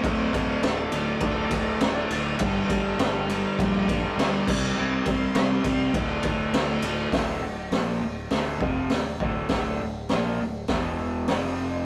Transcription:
<<
  \new Staff \with { instrumentName = "Lead electric guitar" } { \time 4/4 \key d \minor \tempo 4 = 101 <a' f''>8 <a' f''>8 d''2. | r1 | d'''16 c'''8. c'''4 r2 | r1 |
r1 | }
  \new Staff \with { instrumentName = "Overdriven electric guitar" } { \clef bass \time 4/4 \key d \minor <d, a, d>8 <d, a, d>8 <d, a, d>8 <d, a, d>8 <d, a, d>8 <d, a, d>8 <d, a, d>8 <d, a, d>8 | <g, d g>8 <g, d g>8 <g, d g>8 <g, d g>8 <g, d g>8 <g, d g>8 <g, d g>8 <c g c'>8 | <c g c'>8 <c g c'>8 <c g c'>8 <c g c'>8 <d, a, d>8 <d, a, d>8 <d, a, d>8 <d, a, d>8 | <d, a, d>8 <d, a,>8 <bes, f bes>8 <d, a,>8 <d, a, d>8 <f, c f>8 <d, a,>8 <d, a, d>8 |
<d, a, d>8 <d, a,>8 <bes, f bes>8 <d, a,>8 <e, b, e>4 <f, c f>4 | }
  \new Staff \with { instrumentName = "Fingered electric bass" } { \clef bass \time 4/4 \key d \minor d,,8 d,,8 d,,8 d,,8 d,,8 d,,8 d,,8 d,,8 | g,,8 g,,8 g,,4 bes,,4 d,8 c,8 | c,8 c,8 c,8 c,8 d,,8 d,,8 d,,8 d,,8 | d,,8 d,,8 bes,,8 d,,8 d,,8 f,,8 d,,8 d,,8 |
d,,8 d,,8 bes,,8 d,,8 e,,4 f,,4 | }
  \new DrumStaff \with { instrumentName = "Drums" } \drummode { \time 4/4 <bd cymr>8 <bd cymr>8 <cymr sn>8 cymr8 <bd cymr>8 <bd cymr>8 <cymr sn>8 cymr8 | <bd cymr>8 <bd cymr>8 <cymr sn>8 cymr8 <bd cymr>8 <bd cymr>8 <cymr sn>8 <cymc bd>8 | r8 <bd cymr>8 <cymr sn>8 <bd cymr>8 <bd cymr>8 <bd cymr>8 <cymr sn>8 cymr8 | <hho bd sn>4 <hho sn>4 <hho sn>8 bd8 <hho sn>8 bd8 |
<hho bd sn>4 <hho sn>4 <hho bd sn>4 <hho sn>4 | }
>>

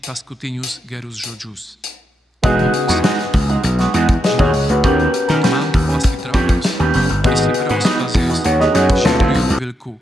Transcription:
<<
  \new Staff \with { instrumentName = "Grand piano" } { \time 4/4 \key e \major \tempo 4 = 100 << { r1 | r2. <gis' dis''>16 <gis' cis''>8 <fis' b'>16~ | <fis' b'>16 r2. r8. | r2 <cis'' fis''>16 <gis' dis''>16 <gis' cis''>16 <fis' b'>8 r8. | } \\ { r1 | <b dis' fis' gis'>1 | <b cis' g' ais'>1 | <b dis' fis' gis'>2. <c' e' f' a'>4 | } >> }
  \new Staff \with { instrumentName = "Clean electric guitar" } { \time 4/4 \key e \major r1 | <gis dis' fis'>8 r16 <gis dis' fis'>16 <gis dis' fis'>16 r8 <gis dis' fis'>16 r16 <gis dis' fis'>16 <gis dis' fis'>16 r8 <gis dis' fis'>16 r8 | <b cis' g'>8 r16 <b cis' ais'>16 <b cis' g'>16 r8 <b cis' g'>16 r8 <b cis' g'>16 r8 <b cis' g'>16 <b cis' g'>16 r16 | <b dis' fis'>8 r16 <b dis' fis'>16 <b dis' fis'>16 r8 <b dis' fis'>16 r16 <b dis' fis'>16 <b dis' fis'>16 r8 <f c' e'>16 r8 | }
  \new Staff \with { instrumentName = "Slap bass" } { \clef bass \time 4/4 \key e \major r1 | e,,8 r16 e,16 r8 cis,8 b,,8 e,8 r16 dis,16 cis,16 d,16 | dis,8 r16 dis16 r8 dis,8 r8 f,8 r16 dis,16 fis,,16 g,,16 | gis,,8 r16 gis,16 r8 e,8 dis,8 fis,8 d,16 d,16 b,,16 c,16 | }
  \new DrumStaff \with { instrumentName = "Drums" } \drummode { \time 4/4 hh4 hh4 hh4 hh4 | <hh bd>16 hh16 hh16 <hh sn>16 <hh sn>16 <hh sn>16 <hho bd>16 hh16 hh16 <hh sn>16 hh16 <hh bd>16 <hh sn>16 <hh bd>16 hho16 hh16 | <hh bd>16 hh16 hh16 <hh sn>16 <hh sn>16 sn16 <hho bd>16 hh16 <hh bd>16 hh16 <hh bd>16 <hh bd>16 <hh sn>16 hh16 hho16 hh16 | <hh bd>16 hh16 hh16 hh16 <hh sn>16 hh16 <hho bd>16 hh16 hh16 sn16 <hh sn>16 <hh bd>16 <hh sn>16 bd16 hho16 hh16 | }
>>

